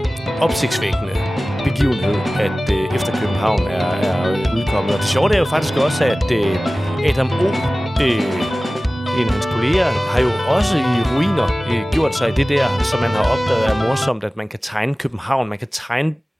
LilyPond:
<<
  \new Staff \with { instrumentName = "Clean electric guitar" } { \time 4/4 \key b \phrygian \tempo 4 = 136 b'16 g'16 b'8 a'16 b'16 fis'16 a'16 e''16 d''16 a'8 c''16 b'16 d''8 | fis'16 a'16 d''16 b'16 d''16 fis''8 d''16 a'8 fis'16 d''16 fis''16 d''8 a'16 | b'16 g'16 b'8 a'16 b'16 fis'16 a'16 e''16 d''16 a'8 d''16 b'16 d''8 | gis'16 b'16 d''16 b'16 d''16 fis''8 e''16 b'8 gis'16 c''16 e''16 c''8 gis'16 |
b'16 g'16 b'8 a'16 b'16 fis'16 a'16 e''16 d''16 a'8 d''16 b'16 d''8 | b'8 d''16 b'16 a'16 d''8 b'16 d''16 a'16 d''8 b'16 d''16 b'16 d''16 | d''8 b'16 d''16 fis'16 d''8 b'16 a'16 b'16 a'8 g'16 a'16 e''16 d''16 | b'8 d''16 b'16 a'16 d''8 c''16 e''16 b'16 e''8 c''16 e''16 c''16 e''16 | }
  \new Staff \with { instrumentName = "Trumpet" } { \time 4/4 \key b \phrygian r1 | r1 | r1 | r1 |
r1 | r8 b'8 a'4 b'4 a'4 | fis'4 e'2 r4 | r8 b'8 a'4 b'4 g'4 | }
  \new Staff \with { instrumentName = "Clean electric guitar" } { \time 4/4 \key b \phrygian << { <c' e' g'>4 e'8 g'4 e'4. | fis'4 a8 d'4 a4. | <d b d' fis'>4 b8 b16 d'8. b8 d'8 <e c' d' gis'>8~ | <e c' d' gis'>8 c'8 d'4 c'8 d'8 c'8 gis'8 |
g'2 <d b e' fis'>2 | r8 d'8 fis'4 d'8 fis'8 d'8 fis'8 | r8 d'8 d'4 d'8 d'8 d'8 e'16 fis'16 | r8 b8 b4 b8 a'8 b8 b8 | } \\ { a,8 c'4. c'4 g,8 a,8 | b,8 d4. d4 b,8 a,8 | g,8 d4. d4. e,8 | e4. e2 e,8 |
a,8 c'8 b,8 a,8 g,8 d8 g,8 a,8 | b,4. d4 fis,4. | b,4. d4 fis,4. | c4. e4 c4. | } >> }
  \new Staff \with { instrumentName = "Overdriven electric guitar" } { \time 4/4 \key b \phrygian r8 <e a c' e'>8 <e a c' e'>8 r4 <e a c' e'>8 <e a c' e'>8 r8 | r8 <fis b d' fis'>8 <fis b d' fis'>8 r4 <fis b d' fis'>8 <fis b d' fis'>8 r8 | r8 <g b d' g'>8 <g b d' g'>8 r4 <g b d' g'>8 <g b d' g'>8 r8 | r8 <e b d' gis'>8 <e b d' gis'>8 r4 <e b d' gis'>8 <e b d' gis'>8 r8 |
r8 <e a c' e'>8 <e a c' e'>8 r4 <d g b d'>8 <d g b d'>8 r8 | r1 | r1 | r1 | }
  \new Staff \with { instrumentName = "Fingered electric bass" } { \clef bass \time 4/4 \key b \phrygian r1 | r2. r8 d,8 | r2. r8 e,,8~ | e,,4. r8 e,,4. r8 |
r1 | r2 b,,4 r4 | r2 fis,4 b,4 | r8 c,8 c,4 c,4 r4 | }
  \new DrumStaff \with { instrumentName = "Drums" } \drummode { \time 4/4 <bd tomfh>8 <tomfh toml>16 tomfh16 sn16 <tomfh toml>8. <bd tomfh>8 <bd tomfh>16 tomfh16 <sn toml>16 tomfh16 tomfh16 toml16 | <bd tomfh>8 toml16 tomfh16 sn16 toml8. <bd tomfh>8 tomfh16 tomfh16 sn16 tomfh16 tomfh16 toml16 | <bd tomfh>8 <tomfh toml>16 tomfh16 sn16 <tomfh toml>8. <bd tomfh>8 <bd tomfh>16 tomfh16 <sn toml>16 tomfh16 tomfh16 toml16 | <bd tomfh>8 toml16 tomfh16 sn16 toml8. <bd tomfh>8 tomfh16 tomfh16 sn16 tomfh16 tomfh16 toml16 |
<bd tomfh>8 <tomfh toml>16 tomfh16 sn16 <tomfh toml>8. <bd sn>16 sn16 sn16 sn16 sn16 sn16 sn16 sn16 | <bd tomfh>8. tomfh16 <bd sn>8 <tomfh toml>8 bd8 <tomfh toml>8 <bd sn>16 tomfh8 toml16 | <bd tomfh>8. tomfh16 <bd sn toml>8 <tomfh toml>8 bd8 <tomfh toml>8 <bd sn>16 tomfh8 toml16 | <bd tomfh>8. tomfh16 <bd sn>8 <tomfh toml>8 bd8 <tomfh toml>8 <bd sn>16 tomfh8 toml16 | }
>>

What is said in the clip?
opsigtsvækkende begivenhed, at øh, efter København er, er øh, udkommet. Og det sjove er jo faktisk også, at øh, Adam O., øh, en af hans kolleger, har jo også i ruiner øh, gjort sig det der, som man har opdaget er morsomt, at man kan tegne København, man kan tegne